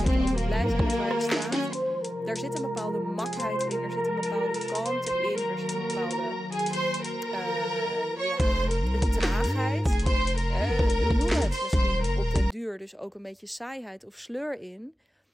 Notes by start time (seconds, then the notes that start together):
Already playing: D#3 F#3 A#3 F#4
0.06 D#1 C4 C5, kick, closed hi-hat
0.27 closed hi-hat
0.38 A#3 A#4, closed hi-hat
0.59 A#2
0.69 D#1
0.79 A#1, kick
0.90 closed hi-hat
1.11 cross-stick
1.21 closed hi-hat
1.31 snare, clap
1.42 closed hi-hat
1.52 C#4 C#5, snare, closed hi-hat
1.73 C3 F3 G#3 F4 C5 C6, closed hi-hat
2.04 A#4 A#5, closed hi-hat
2.36 closed hi-hat
2.56 closed hi-hat
2.77 closed hi-hat
3.19 G#4 G#5, closed hi-hat
3.26 closed hi-hat
3.33 closed hi-hat
3.40 C5 C6, closed hi-hat
3.61 closed hi-hat
3.71 A#4 A#5, closed hi-hat
4.23 closed hi-hat
4.54 closed hi-hat
4.61 closed hi-hat
4.68 closed hi-hat
4.75 closed hi-hat
4.86 C5 C6, closed hi-hat
5.06 D#3 F#3 A#3 F#4 C5 C6, closed hi-hat
5.38 A#4 A#5, closed hi-hat
5.69 closed hi-hat
5.90 closed hi-hat
6.11 closed hi-hat
6.52 G#4 G#5, closed hi-hat
6.59 closed hi-hat
6.66 closed hi-hat
6.73 C5 C6, closed hi-hat
6.94 closed hi-hat
7.04 A#4 A#5, closed hi-hat
8.19 C#5 C#6
8.40 F1 C5 C6, kick, closed hi-hat
8.71 A#4 A#5, closed hi-hat
8.81 C2
9.02 F1, kick, closed hi-hat
9.22 snare, clap, closed hi-hat
9.44 G#2, closed hi-hat
9.86 F1 G#4 G#5, kick, closed hi-hat
9.93 closed hi-hat
9.99 closed hi-hat
10.06 F1 C5 C6, kick, closed hi-hat
10.27 closed hi-hat
10.37 A#4 A#5, closed hi-hat
10.58 G#2
10.69 F1
10.79 F1, kick
10.90 closed hi-hat
11.00 F2
11.11 F1, kick
11.21 closed hi-hat
11.28 F2, snare, clap, closed hi-hat
11.35 closed hi-hat
11.42 F1, closed hi-hat
11.52 C5 C6, open hi-hat
11.73 D#1 C5 C6, kick, closed hi-hat
12.04 F#1 A#4 A#5, closed hi-hat
12.20 D#1
12.36 D#1, kick, closed hi-hat